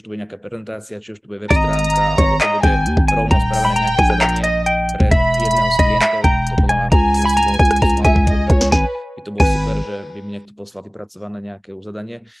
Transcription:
1.50 808-style bass G#1, clean electric guitar D#5, violin section A#5, kick, closed hi-hat
1.73 closed hi-hat
1.79 closed hi-hat
1.84 closed hi-hat
1.90 closed hi-hat
1.96 closed hi-hat
2.18 808-style bass G#1, clean electric guitar C#5, kick, closed hi-hat
2.41 clean electric guitar D#5, clap, closed hi-hat
2.63 808-style bass G#1, clean electric guitar G5, violin section G#5, kick, closed hi-hat
2.86 808-style bass D#2, closed hi-hat
2.97 808-style bass G#1, kick
3.08 clean electric guitar G#5, closed hi-hat
3.31 808-style bass D#1, violin section G5, clean electric guitar A#5, kick, closed hi-hat
3.54 open hi-hat
3.65 clean electric guitar B5
3.76 clean electric guitar A#5, closed hi-hat
3.87 closed hi-hat
3.99 808-style bass A#1, clean electric guitar G#5, kick, closed hi-hat
4.10 cross-stick
4.21 clean electric guitar A#5, clap, closed hi-hat
4.29 closed hi-hat
4.36 closed hi-hat
4.43 clean electric guitar D#5, violin section D#5, closed hi-hat
4.66 clean electric guitar G5, closed hi-hat
4.89 closed hi-hat
5.00 808-style bass D#1, kick
5.11 808-style bass E1, clean electric guitar E5, violin section B5, kick, closed hi-hat
5.34 closed hi-hat
5.40 closed hi-hat
5.45 closed hi-hat
5.51 closed hi-hat
5.57 closed hi-hat
5.79 808-style bass E1, clean electric guitar D#5, kick, closed hi-hat
6.02 clean electric guitar E5, clap, closed hi-hat
6.24 808-style bass E1, clean electric guitar G5, violin section A#5, kick, closed hi-hat
6.47 closed hi-hat
6.58 808-style bass E1, kick
6.69 clean electric guitar G#5, closed hi-hat
6.92 808-style bass C#2, violin section G#5, clean electric guitar A#5, kick, closed hi-hat
7.14 closed hi-hat, open hi-hat
7.22 clean electric guitar B5, closed hi-hat
7.29 closed hi-hat
7.37 clean electric guitar A#5, closed hi-hat
7.43 closed hi-hat
7.48 closed hi-hat
7.54 closed hi-hat
7.59 808-style bass C#2, clean electric guitar G#5, kick, closed hi-hat
7.65 closed hi-hat
7.71 cross-stick, closed hi-hat
7.76 closed hi-hat
7.82 808-style bass C#2, clean electric guitar A#5, kick, closed hi-hat
7.90 closed hi-hat
7.97 closed hi-hat
8.05 808-style bass C#2, violin section E5, clean electric guitar G#5, kick, closed hi-hat
8.16 kick
8.27 violin section D#5, kick, closed hi-hat
8.50 808-style bass C#2, violin section C#5, kick, closed hi-hat
8.61 snare
8.72 808-style bass G#1, violin section B4, clean electric guitar G#5, kick, snare
9.40 808-style bass G#1, violin section B4, clean electric guitar G#5, kick, crash

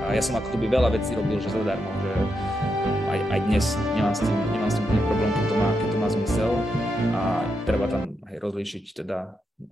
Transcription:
Already playing: trombone section E3 G3, pipe organ G3 E4 G4 C5, trumpet G4, french horn section G4, violin section C5 G5, flute G5
0.09 cello section C2, double bass section C2, tuba C2, viola section G3 E4
0.32 cello section C2, tuba C2, double bass section C2, viola section G3
0.54 cello section C2, tuba C2, double bass section C2, viola section G3 C4
0.75 double bass section G1, tuba G1, cello section G2, timpani G2, trombone section D3 B3, pipe organ B3 D4 D5, viola section B3 D4, french horn section D4, trumpet D4, flute D5, violin section D5 G5, taiko
1.00 double bass section G1, tuba G1, cello section G2, viola section G3 B3
1.23 tuba G1, double bass section G1, cello section G2, viola section B3, taiko mid
1.45 tuba G1, double bass section G1, cello section G2, viola section B3 D4, trumpet E4, french horn section E4, flute E5, violin section E5
1.68 double bass section G1, tuba G1, cello section G2, viola section G3 B3, french horn section F4, trumpet F4, flute F5, violin section F5
1.92 tuba G1, double bass section G1, cello section G2, viola section B3
2.12 tuba G1, cello section G2, viola section B3 D4, french horn section G4, trumpet G4, flute G5, violin section G5
2.16 double bass section G1, taiko
2.39 tuba G1, double bass section G1, cello section G2, viola section G3 B3
2.61 double bass section G1, tuba G1, cello section G2, viola section B3, taiko mid
2.84 tuba G1, double bass section G1, cello section G2, viola section B3 D4
3.07 tuba G1, double bass section G1, cello section G2, viola section G3 B3
3.30 tuba G1, double bass section G1, cello section G2, viola section B3
3.52 double bass section A1, tuba A1, cello section A2, pipe organ F3 C4, trombone section F3 D4, viola section C4 D4, trumpet D4, french horn section D4, violin section D5 F5, flute D5, taiko
3.75 double bass section A1, tuba A1, cello section A2, viola section A3 C4
3.98 double bass section A1, tuba A1, cello section A2, viola section C4, taiko mid
4.20 double bass section A1, tuba A1, cello section A2, viola section C4 D4, french horn section E4, trumpet E4, flute E5, violin section E5
4.43 double bass section A1, tuba A1, cello section A2, viola section A3 C4, french horn section F4, trumpet F4, flute F5, violin section F5
4.66 double bass section A1, tuba A1, cello section A2, viola section C4
4.87 double bass section A1, tuba A1, cello section A2, viola section C4 D4, trumpet A4, french horn section A4, flute A5, violin section A5, taiko
5.12 double bass section A1, tuba A1, cello section A2, viola section A3 C4
5.35 double bass section A1, tuba A1, cello section A2, viola section C4, taiko mid
5.58 double bass section A1, tuba A1, cello section A2, viola section C4 D4
5.82 double bass section A1, tuba A1, cello section A2, viola section A3 C4
6.04 double bass section A1, tuba A1, cello section A2, viola section C4
6.27 double bass section A#1, tuba A#1, cello section A#2, trombone section F3 D4, viola section A#3 D4, pipe organ A#3 D4 D5, french horn section F4, trumpet F4, violin section D5 F5, flute F5, taiko
6.50 double bass section A#1, tuba A#1, cello section A#2, viola section F3 A#3
6.74 double bass section A#1, tuba A#1, cello section A#2, viola section A#3, taiko mid
6.97 double bass section A#1, tuba A#1, cello section A#2, viola section A#3 D4
7.20 double bass section A#1, tuba A#1, cello section A#2, viola section F3 A#3, trumpet E4, french horn section E4, violin section E5, flute E5
7.44 double bass section A#1, tuba A#1, cello section A#2, viola section A#3
7.55 french horn section D4, trumpet D4, violin section D5, flute D5
7.66 double bass section C2, tuba C2, cello section C3, timpani C3, pipe organ G3 E4 G4 C5, viola section G3 E4, trombone section G3 E4, trumpet C4, french horn section C4, violin section C5 E5, flute C5, taiko
7.92 double bass section C2, tuba C2, cello section C3, viola section G3

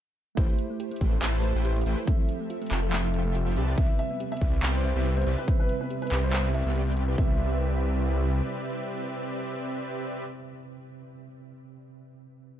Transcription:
0.35 detuned saw bass A1, tine electric piano A3 E4 G4 C5, synth arpeggio sound A3, supersaw synth A3 E4 B4 C5 G5, analog synth pad A3 G4 C5 E5, kick, closed hi-hat
0.49 synth arpeggio sound E4
0.59 closed hi-hat
0.70 synth arpeggio sound A3
0.80 synth arpeggio sound G4, closed hi-hat
0.91 synth arpeggio sound A3, closed hi-hat
0.96 closed hi-hat
1.01 detuned saw bass A1, supersaw synth A3 E4 B4 C5 G5, kick, closed hi-hat
1.13 synth arpeggio sound A4
1.22 detuned saw bass A1, synth arpeggio sound A3, supersaw synth A3 E4 B4 C5 A5, clap, closed hi-hat
1.34 synth arpeggio sound E4
1.43 tine electric piano A3 E4 G4 C5, closed hi-hat
1.55 detuned saw bass A1, synth arpeggio sound A3, supersaw synth A3 E4 B4 C5 G5
1.64 tine electric piano A3 E4 G4 C5, synth arpeggio sound G4, closed hi-hat
1.76 synth arpeggio sound A3, closed hi-hat
1.81 closed hi-hat
1.86 detuned saw bass A1, supersaw synth A3 E4 B4 C5 G5, closed hi-hat
1.98 synth arpeggio sound A4
2.05 tine electric piano F3 C4 A4 E5, analog synth pad F3 C4 A4, synth arpeggio sound A3, kick, closed hi-hat
2.19 synth arpeggio sound E4
2.29 closed hi-hat
2.40 synth arpeggio sound A3
2.50 synth arpeggio sound F4, closed hi-hat
2.62 synth arpeggio sound A3, closed hi-hat
2.66 closed hi-hat
2.71 detuned saw bass F1, supersaw synth F3 F4 A4 E5 G5, clap, closed hi-hat
2.83 synth arpeggio sound A4
2.91 tine electric piano F3 C4 A4 E5, synth arpeggio sound A3, clap, closed hi-hat
3.04 synth arpeggio sound E4
3.14 closed hi-hat
3.25 synth arpeggio sound A3
3.35 synth arpeggio sound F4, closed hi-hat
3.47 synth arpeggio sound A3, closed hi-hat
3.52 closed hi-hat
3.56 detuned saw bass C2, analog synth pad C3 G3 B4, supersaw synth C4 G4 B4 D5 A5, closed hi-hat
3.68 synth arpeggio sound B4
3.76 detuned saw bass C2, tine electric piano C3 C4 B4, synth arpeggio sound B3, supersaw synth C4 G4 B4 D5 E5, grand piano E5, kick, closed hi-hat
3.80 tine electric piano E5
3.89 synth arpeggio sound E4
3.99 grand piano E5, closed hi-hat
4.11 synth arpeggio sound B3
4.20 synth arpeggio sound G4, closed hi-hat
4.32 synth arpeggio sound B3, grand piano E5, closed hi-hat
4.37 closed hi-hat
4.41 detuned saw bass C2, supersaw synth C4 G4 B4 D5 E5, kick, closed hi-hat
4.53 synth arpeggio sound B4
4.63 detuned saw bass C2, synth arpeggio sound B3, supersaw synth C4 G4 B4 D5 G5, clap, closed hi-hat
4.74 synth arpeggio sound E4, grand piano C5
4.83 tine electric piano C3 C4 B4 E5, closed hi-hat
4.96 detuned saw bass C2, synth arpeggio sound B3, supersaw synth C4 G4 B4 D5 E5
5.04 tine electric piano C3 C4 B4 E5, synth arpeggio sound G4, closed hi-hat
5.17 synth arpeggio sound B3, grand piano C5, closed hi-hat
5.22 closed hi-hat
5.27 detuned saw bass C2, supersaw synth C4 G4 B4 D5 E5, closed hi-hat
5.38 synth arpeggio sound B4, grand piano B4
5.46 tine electric piano C3 C4 B4 E5, synth arpeggio sound B3, kick, closed hi-hat
5.59 synth arpeggio sound E4, grand piano B4
5.69 closed hi-hat
5.81 synth arpeggio sound B3, grand piano B4
5.90 synth arpeggio sound G4, closed hi-hat
6.02 synth arpeggio sound B3, grand piano B4, closed hi-hat
6.07 closed hi-hat
6.12 detuned saw bass C2, supersaw synth C4 G4 B4 D5 E5, clap, closed hi-hat
6.23 synth arpeggio sound B4, grand piano C5
6.31 tine electric piano C3 C4 B4, synth arpeggio sound B3, clap, closed hi-hat
6.35 tine electric piano E5
6.45 synth arpeggio sound E4
6.54 grand piano E5, closed hi-hat
6.66 detuned saw bass C2, synth arpeggio sound B3, supersaw synth C4 G4 B4 D5 G5
6.76 synth arpeggio sound G4, closed hi-hat
6.87 synth arpeggio sound B3, closed hi-hat
6.92 closed hi-hat
6.97 closed hi-hat
7.08 synth arpeggio sound B4
7.15 detuned saw bass C2, tine electric piano C3 C4 B4, analog synth pad C3 G3 E4 B4, synth arpeggio sound B3, supersaw synth C4 G4 B4 D5 E5, grand piano E5, kick
7.21 tine electric piano E5

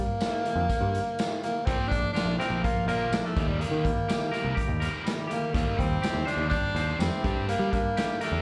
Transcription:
Already playing: tenor saxophone A#3
0.21 snare, closed hi-hat, tambourine
0.45 closed hi-hat
0.56 picked electric bass F2
0.70 kick, closed hi-hat
0.81 picked electric bass G2
0.95 closed hi-hat
1.19 snare, closed hi-hat, tambourine
1.43 tenor saxophone A#3, closed hi-hat
1.66 picked electric bass A#1, overdriven electric guitar A#2 F3 A#3, clean electric guitar A#2, tenor saxophone C4, kick, closed hi-hat
1.87 picked electric bass A#1, overdriven electric guitar A#2 F3, tenor saxophone D4, clean electric guitar D4
1.92 kick, closed hi-hat
2.13 overdriven electric guitar A#2 F3, tenor saxophone D4, clean electric guitar F4, closed hi-hat, tambourine
2.17 snare
2.26 picked electric bass A#1
2.38 overdriven electric guitar A#2 F3 A#3, tenor saxophone C4, clean electric guitar A#4, closed hi-hat
2.50 picked electric bass A#1
2.63 overdriven electric guitar A#2 F3, tenor saxophone A#3, clean electric guitar F4, kick, closed hi-hat
2.86 picked electric bass A#1, overdriven electric guitar A#2 F3 A#3, tenor saxophone A#3, clean electric guitar A#4, closed hi-hat
3.11 picked electric bass A#1, overdriven electric guitar A#2 F3, clean electric guitar D4, snare, closed hi-hat, tambourine
3.25 tenor saxophone A3
3.36 picked electric bass D#2, clean electric guitar D#3, overdriven electric guitar D#3 G3 A#3, kick, closed hi-hat
3.47 tenor saxophone G3
3.59 clean electric guitar D#3, overdriven electric guitar D#3 G3 A#3, tenor saxophone A#3, closed hi-hat
3.71 picked electric bass D#3
3.84 overdriven electric guitar D#3 A#3, clean electric guitar G3, kick, closed hi-hat
4.08 overdriven electric guitar D#3 A#3, clean electric guitar G4, snare, closed hi-hat, tambourine
4.32 overdriven electric guitar D#3 G3 A#3, clean electric guitar A#4, closed hi-hat
4.45 picked electric bass C2
4.55 overdriven electric guitar D#3 A#3, clean electric guitar G4, kick, closed hi-hat
4.68 picked electric bass D#2
4.80 overdriven electric guitar D#3 G3 A#3, clean electric guitar A#4, closed hi-hat
5.04 overdriven electric guitar D#3 A#3, clean electric guitar G3, snare, closed hi-hat, tambourine
5.27 overdriven electric guitar D#3 A#3, clean electric guitar G4, closed hi-hat
5.32 tenor saxophone A#3
5.52 picked electric bass D#2, clean electric guitar D#3, overdriven electric guitar D#3 G3 C4, tenor saxophone A#3, kick, closed hi-hat
5.77 picked electric bass D#2, overdriven electric guitar D#3 G3, clean electric guitar G3, tenor saxophone C4, kick, closed hi-hat
6.02 overdriven electric guitar D#3 G3, clean electric guitar G4, snare, closed hi-hat, tambourine
6.13 picked electric bass D#2
6.25 overdriven electric guitar D#3 G3 C4, tenor saxophone D4, clean electric guitar C5, closed hi-hat
6.37 picked electric bass D#2
6.49 overdriven electric guitar D#3 G3, tenor saxophone D4, clean electric guitar G4, kick, closed hi-hat
6.75 picked electric bass D#2, overdriven electric guitar D#3 G3 C4, clean electric guitar C5, closed hi-hat
6.99 picked electric bass F2, overdriven electric guitar D#3 G3, clean electric guitar G3, tenor saxophone C4, snare, closed hi-hat, tambourine
7.23 picked electric bass G2, clean electric guitar G3, overdriven electric guitar G3 D4 G4, kick, closed hi-hat
7.48 clean electric guitar G3, overdriven electric guitar G3 D4 G4, tenor saxophone A#3, closed hi-hat
7.59 picked electric bass G3
7.72 overdriven electric guitar G3 D4, tenor saxophone A#3, clean electric guitar D4, kick, closed hi-hat
7.97 overdriven electric guitar G3 D4, clean electric guitar G4, snare, closed hi-hat, tambourine
8.21 overdriven electric guitar G3 D4 G4, tenor saxophone A3, clean electric guitar A#4, closed hi-hat
8.32 picked electric bass E2

